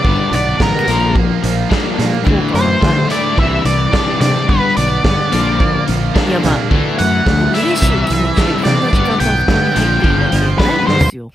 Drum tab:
HH |--x---x---x---x-|--x---x---x---x-|--x---x---x---x-|--x---x---x---x-|
SD |----o-----o-o-o-|----o-------o-o-|----o-------o-o-|----o-------o-o-|
FT |----------------|----------------|----------------|----------------|
BD |o---o---o---o---|o---o---o---o---|o---o---o---o---|o---o---o---o---|

HH |--x---x---x-----|
SD |----o-----o-o-o-|
FT |---------------o|
BD |o---o---o---o---|